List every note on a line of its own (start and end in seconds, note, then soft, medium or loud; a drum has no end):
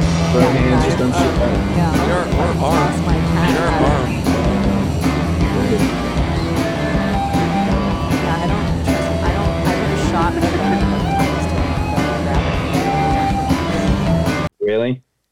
0.01 0.37 E1 loud
0.01 0.40 E2 loud
0.01 0.40 E3 loud
0.01 kick loud
0.01 crash loud
0.21 open hi-hat medium
0.39 0.58 A1 loud
0.39 0.59 A2 loud
0.39 0.59 A3 loud
0.39 snare loud
0.39 open hi-hat medium
0.39 tambourine loud
0.59 0.77 D2 loud
0.59 0.78 D3 loud
0.59 0.78 D4 loud
0.59 kick loud
0.59 open hi-hat medium
0.77 0.96 G1 loud
0.77 0.97 G2 medium
0.77 0.97 G3 loud
0.77 kick loud
0.77 open hi-hat medium
0.97 muted distorted electric guitar stroke medium
0.97 muted picked electric bass stroke soft
0.97 open hi-hat medium
1.16 1.35 E1 medium
1.16 1.35 E2 medium
1.16 1.36 E3 loud
1.16 snare loud
1.16 open hi-hat medium
1.16 tambourine medium
1.36 1.72 G1 medium
1.36 1.73 G2 loud
1.36 1.74 G3 loud
1.36 kick loud
1.36 open hi-hat medium
1.55 kick loud
1.55 open hi-hat medium
1.74 1.92 E1 medium
1.74 1.90 E2 medium
1.74 open hi-hat medium
1.92 2.12 D2 loud
1.92 2.12 D3 loud
1.92 2.12 D4 loud
1.92 snare loud
1.92 open hi-hat medium
1.92 tambourine loud
2.12 2.32 E1 medium
2.12 2.28 E2 medium
2.12 open hi-hat medium
2.32 2.50 E1 loud
2.32 2.51 E2 medium
2.32 2.51 E3 loud
2.32 kick loud
2.32 open hi-hat medium
2.51 2.70 E1 medium
2.51 2.67 E2 medium
2.51 open hi-hat medium
2.71 2.89 D2 loud
2.71 2.90 D3 medium
2.71 2.90 D4 medium
2.71 snare loud
2.71 open hi-hat medium
2.71 tambourine loud
2.90 3.08 E1 medium
2.90 3.06 E2 medium
2.90 open hi-hat medium
3.09 3.45 E1 medium
3.09 3.48 E2 loud
3.09 3.48 E3 loud
3.09 kick loud
3.09 open hi-hat medium
3.28 open hi-hat medium
3.47 3.65 A1 loud
3.47 3.67 A2 loud
3.47 3.67 A3 loud
3.47 snare loud
3.47 open hi-hat medium
3.47 tambourine loud
3.67 3.85 D2 loud
3.67 3.87 D3 loud
3.67 3.87 D4 loud
3.67 kick loud
3.67 open hi-hat medium
3.86 4.05 G1 medium
3.86 4.05 G2 loud
3.86 4.06 G3 loud
3.86 kick loud
3.86 open hi-hat medium
4.05 muted distorted electric guitar stroke medium
4.05 open hi-hat medium
4.24 4.43 E1 medium
4.24 4.44 E2 medium
4.24 4.44 E3 loud
4.24 snare loud
4.24 open hi-hat medium
4.24 tambourine loud
4.44 4.80 G1 medium
4.44 4.82 G2 medium
4.44 4.83 G3 loud
4.44 kick loud
4.44 open hi-hat medium
4.64 kick loud
4.64 open hi-hat medium
4.82 5.01 E1 medium
4.82 4.98 E2 medium
4.82 open hi-hat medium
5.01 5.20 D2 medium
5.01 5.21 D3 loud
5.01 5.21 D4 loud
5.01 snare loud
5.01 open hi-hat medium
5.01 tambourine loud
5.21 5.40 E1 medium
5.21 5.37 E2 medium
5.21 open hi-hat medium
5.40 5.77 G1 medium
5.40 5.78 G2 medium
5.40 5.79 G3 medium
5.40 kick loud
5.40 open hi-hat medium
5.60 open hi-hat medium
5.79 6.15 A#1 loud
5.79 6.17 A#2 medium
5.79 6.17 A#3 loud
5.79 snare loud
5.79 open hi-hat medium
5.79 tambourine loud
5.98 open hi-hat medium
6.17 6.54 E1 loud
6.17 6.56 E2 loud
6.17 6.56 E3 loud
6.17 kick loud
6.17 open hi-hat medium
6.36 kick medium
6.36 open hi-hat medium
6.55 6.74 A1 loud
6.55 6.75 A2 medium
6.55 6.75 A3 loud
6.55 6.72 G#4 medium
6.55 6.73 E5 medium
6.55 snare loud
6.55 open hi-hat medium
6.55 tambourine loud
6.73 6.93 D2 loud
6.73 6.94 D3 medium
6.73 6.95 D4 loud
6.73 6.92 G#4 medium
6.73 6.92 E5 medium
6.73 open hi-hat medium
6.93 7.13 G1 medium
6.93 7.13 G2 medium
6.93 7.14 G3 loud
6.93 7.13 G#4 medium
6.93 7.11 E5 medium
6.93 kick medium
6.93 open hi-hat medium
7.12 7.29 E5 medium
7.12 7.29 G5 medium
7.12 muted picked electric bass stroke soft
7.12 muted distorted electric guitar stroke medium
7.12 kick medium
7.12 open hi-hat medium
7.30 7.50 E1 loud
7.30 7.52 E2 medium
7.30 7.52 E3 medium
7.30 7.49 E5 medium
7.30 7.49 G5 medium
7.30 snare loud
7.30 open hi-hat medium
7.30 tambourine medium
7.50 7.87 G1 medium
7.50 7.91 G2 medium
7.50 7.91 G3 medium
7.50 7.69 E5 medium
7.50 7.70 G5 medium
7.50 open hi-hat medium
7.70 7.88 G#5 medium
7.70 7.89 B5 loud
7.70 kick loud
7.70 open hi-hat medium
7.89 8.08 E1 medium
7.89 8.07 E2 medium
7.89 8.08 G#5 medium
7.89 8.08 B5 medium
7.89 kick medium
7.89 open hi-hat medium
8.09 8.28 D2 medium
8.09 8.29 D3 loud
8.09 8.30 D4 loud
8.09 8.27 G#5 medium
8.09 8.26 B5 medium
8.09 snare loud
8.09 open hi-hat medium
8.09 tambourine loud
8.27 8.48 E1 medium
8.27 8.45 E2 medium
8.27 8.47 B5 loud
8.27 open hi-hat medium
8.49 8.67 E1 medium
8.49 8.68 E2 loud
8.49 8.68 E3 loud
8.49 kick medium
8.49 open hi-hat medium
8.67 8.86 E1 medium
8.67 8.84 E2 medium
8.67 kick medium
8.67 open hi-hat medium
8.87 9.04 D2 loud
8.87 9.06 D3 medium
8.87 9.07 D4 medium
8.87 9.25 E5 medium
8.87 snare loud
8.87 open hi-hat medium
8.87 tambourine loud
9.05 9.24 E1 medium
9.05 9.23 E2 medium
9.05 open hi-hat medium
9.24 9.62 E1 medium
9.24 9.64 E2 loud
9.24 9.65 E3 loud
9.24 9.44 D5 medium
9.24 kick loud
9.24 open hi-hat medium
9.44 9.63 E5 medium
9.44 kick medium
9.44 open hi-hat medium
9.64 9.82 A1 loud
9.64 9.83 A2 loud
9.64 9.84 A3 loud
9.64 9.83 B4 medium
9.64 snare loud
9.64 open hi-hat medium
9.64 tambourine loud
9.83 10.01 D2 loud
9.83 10.03 D3 loud
9.83 10.03 D4 medium
9.83 10.03 G4 medium
9.83 open hi-hat medium
10.02 10.21 G1 medium
10.02 10.22 G2 loud
10.02 10.22 G3 loud
10.02 10.41 E4 loud
10.02 kick medium
10.02 open hi-hat medium
10.22 muted picked electric bass stroke soft
10.22 muted distorted electric guitar stroke medium
10.22 kick loud
10.22 open hi-hat medium
10.41 10.59 E1 loud
10.41 10.60 E2 medium
10.41 10.61 E3 medium
10.41 snare loud
10.41 open hi-hat medium
10.41 tambourine loud
10.60 10.96 G1 loud
10.60 10.99 G2 medium
10.60 10.99 G3 loud
10.60 10.81 G5 loud
10.60 open hi-hat medium
10.81 11.00 B5 loud
10.81 kick loud
10.81 open hi-hat medium
11.00 11.18 E1 medium
11.00 11.15 E2 medium
11.00 11.19 G5 loud
11.00 kick medium
11.00 open hi-hat medium
11.19 11.37 D2 loud
11.19 11.37 D3 medium
11.19 11.38 D4 loud
11.19 11.38 B5 medium
11.19 snare loud
11.19 open hi-hat medium
11.19 tambourine loud
11.37 11.56 E1 medium
11.37 11.53 E2 medium
11.37 12.50 G#5 loud
11.37 open hi-hat medium
11.56 11.75 E1 medium
11.56 11.75 E2 medium
11.56 11.76 E3 loud
11.56 kick medium
11.56 open hi-hat medium
11.76 11.95 E1 medium
11.76 11.92 E2 medium
11.76 kick medium
11.76 open hi-hat medium
11.95 12.13 D2 medium
11.95 12.14 D3 medium
11.95 12.15 D4 loud
11.95 snare loud
11.95 open hi-hat medium
11.95 tambourine medium
12.15 12.32 E1 medium
12.15 12.31 E2 medium
12.15 open hi-hat medium
12.34 12.70 E1 medium
12.34 12.72 E2 loud
12.34 12.73 E3 loud
12.34 kick loud
12.34 crash loud
12.54 kick medium
12.54 open hi-hat medium
12.73 12.90 A1 medium
12.73 12.91 A2 medium
12.73 12.92 A3 loud
12.73 13.47 G5 loud
12.73 snare loud
12.73 open hi-hat medium
12.73 tambourine medium
12.92 13.10 D2 loud
12.92 13.10 D3 medium
12.92 13.11 D4 loud
12.92 open hi-hat medium
13.10 13.29 G1 medium
13.10 13.29 G2 medium
13.10 13.30 G3 loud
13.10 kick medium
13.10 open hi-hat medium
13.29 muted distorted electric guitar stroke medium
13.29 muted picked electric bass stroke soft
13.29 kick medium
13.29 open hi-hat medium
13.49 13.67 E1 medium
13.49 13.68 E2 medium
13.49 13.68 E3 loud
13.49 13.67 B5 medium
13.49 snare loud
13.49 open hi-hat medium
13.49 tambourine medium
13.68 14.04 G1 medium
13.68 14.06 G2 medium
13.68 14.07 G3 loud
13.68 13.87 E5 medium
13.68 open hi-hat medium
13.87 14.06 D5 loud
13.87 kick loud
13.87 open hi-hat medium
14.05 14.24 E1 medium
14.05 14.22 E2 medium
14.05 14.24 E5 loud
14.05 kick medium
14.05 open hi-hat medium
14.25 14.44 D2 loud
14.25 14.44 D3 loud
14.25 14.45 D4 loud
14.25 snare loud
14.25 open hi-hat medium
14.25 tambourine loud
14.44 open hi-hat medium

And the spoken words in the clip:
throw yeah, hands or knife some up. shit. Yeah, we I'll are we're fucking toss armed. my cat we are at her. armed, but I don't know if Chaney, Chaney's good to go with that. Yeah, I don't trust. My, I don't. I haven't shot a gun enough times to like go and grab it and know exactly what I'm doing with it. Really?